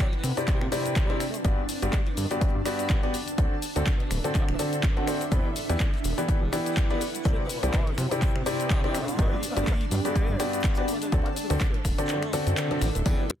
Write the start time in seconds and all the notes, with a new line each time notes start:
Already playing: C4 D4 E4 D5 F#5
0.00 shaker
0.13 closed hi-hat
0.24 C3, finger snap, open hi-hat, shaker
0.37 C3 C4 E4 G4 D5, closed hi-hat, shaker
0.48 kick, clap, closed hi-hat, shaker
0.61 C3, finger snap
0.72 C3 C4 E4 G4 D5, open hi-hat, shaker
0.86 closed hi-hat, shaker
0.96 kick, clap, closed hi-hat, shaker
1.10 C3 C4 E4 G4 D5, closed hi-hat
1.20 finger snap, open hi-hat, shaker
1.34 closed hi-hat, shaker
1.45 G1 G2 B3 F#4 G4 D5, kick, closed hi-hat, shaker
1.69 A5, open hi-hat, shaker
1.82 G1 G2 B3 F#4 G4 D5, closed hi-hat, shaker
1.93 kick, clap, closed hi-hat, shaker
2.07 closed hi-hat
2.17 G2, open hi-hat, shaker
2.31 G2 B3 F#4 G4 D5, closed hi-hat, shaker
2.41 kick, closed hi-hat, shaker
2.55 G2
2.66 G2 B3 F#4 G4 D5, finger snap, open hi-hat, shaker
2.79 closed hi-hat, shaker
2.90 kick, clap, closed hi-hat, shaker
3.03 B3 F#4 G4 D5, closed hi-hat
3.14 D4, open hi-hat, shaker
3.28 closed hi-hat, shaker
3.32 A4
3.38 D2 D3 C4 F#4 A4 D5 E5, kick, closed hi-hat, shaker
3.62 open hi-hat, shaker
3.76 D2 D3 C4 F#4 A4 D5, closed hi-hat, shaker
3.86 kick, clap, closed hi-hat, shaker
4.00 closed hi-hat
4.11 D1, finger snap, open hi-hat, shaker
4.24 D3 C4 F#4 A4 D5, closed hi-hat, shaker
4.35 kick, clap, closed hi-hat, shaker
4.49 D1, finger snap, closed hi-hat
4.59 D3 C4 F#4 A4 D5, open hi-hat, shaker
4.73 closed hi-hat, shaker
4.83 kick, clap, closed hi-hat, shaker
4.97 D3 C4 F#4 A4 F#5, closed hi-hat
5.07 C4 F#4 A4 D5, finger snap, open hi-hat, shaker
5.21 closed hi-hat, shaker
5.32 E2 E3 B3 E4 G4 D5, kick, closed hi-hat, shaker
5.47 B4
5.56 F#5, open hi-hat, shaker
5.69 E2 E3 B3 E4 G4 D5, closed hi-hat, shaker
5.80 kick, clap, closed hi-hat, shaker
5.94 closed hi-hat
6.04 E1, open hi-hat, shaker
6.18 E3 B3 E4 G4 D5, closed hi-hat, shaker
6.28 kick, closed hi-hat, shaker
6.42 E1
6.53 E3 B3 E4 G4 D5, finger snap, open hi-hat, shaker
6.66 closed hi-hat, shaker
6.77 kick, clap, closed hi-hat, shaker
6.90 B3 E4 G4 D5, closed hi-hat
7.01 C4, open hi-hat, shaker
7.15 closed hi-hat, shaker
7.25 C2 C3 C4 E4 G4 D5, kick, closed hi-hat, shaker
7.33 D4
7.49 D5, open hi-hat, shaker
7.63 C2 C3 C4 E4 G4 D5, closed hi-hat, shaker
7.74 kick, clap, closed hi-hat, shaker
7.87 closed hi-hat
7.98 C3, finger snap, open hi-hat, shaker
8.11 C3 C4 E4 G4 D5, closed hi-hat, shaker
8.22 kick, clap, closed hi-hat, shaker
8.36 C3, finger snap
8.46 C3 C4 E4 G4 D5, open hi-hat, shaker
8.60 closed hi-hat, shaker
8.70 kick, clap, closed hi-hat, shaker
8.84 C3 C4 E4 G4 D5, closed hi-hat
8.95 finger snap, open hi-hat, shaker
9.08 closed hi-hat, shaker
9.19 G1 G2 B3 F#4 G4 D5, kick, closed hi-hat, shaker
9.43 open hi-hat, shaker
9.48 A5
9.56 G1 G2 B3 F#4 G4 D5, closed hi-hat, shaker
9.67 kick, clap, closed hi-hat, shaker
9.81 closed hi-hat
9.91 G2, open hi-hat, shaker
10.05 G2 B3 F#4 G4 D5, closed hi-hat, shaker
10.16 kick, closed hi-hat, shaker
10.29 G2
10.40 G2 B3 F#4 G4 D5, finger snap, open hi-hat, shaker
10.53 closed hi-hat, shaker
10.64 kick, clap, closed hi-hat, shaker
10.77 B3 F#4 G4 D5, closed hi-hat
10.88 D4, open hi-hat, shaker
10.95 A4
11.02 closed hi-hat, shaker
11.12 D2 D3 C4 F#4 A4 D5, kick, closed hi-hat, shaker
11.21 E5
11.26 closed hi-hat
11.36 open hi-hat, shaker
11.50 D2 D3 C4 F#4 A4 D5, closed hi-hat, shaker
11.61 kick, clap, closed hi-hat, shaker
11.74 closed hi-hat
11.85 D1, finger snap, kick, open hi-hat, shaker
11.98 D3 C4 F#4 A4 D5, closed hi-hat, shaker
12.09 clap, closed hi-hat, shaker
12.23 finger snap, closed hi-hat
12.33 D3 C4 F#4 A4 D5, open hi-hat, shaker
12.47 F#2, closed hi-hat, shaker
12.57 clap, closed hi-hat, shaker
12.71 D3 C4 F#4 A4 D5, closed hi-hat
12.82 A1, finger snap, open hi-hat, shaker
12.95 D1, closed hi-hat, shaker
13.06 E2 E3 B3 E4 G4 D5, kick, closed hi-hat, ride, tambourine, shaker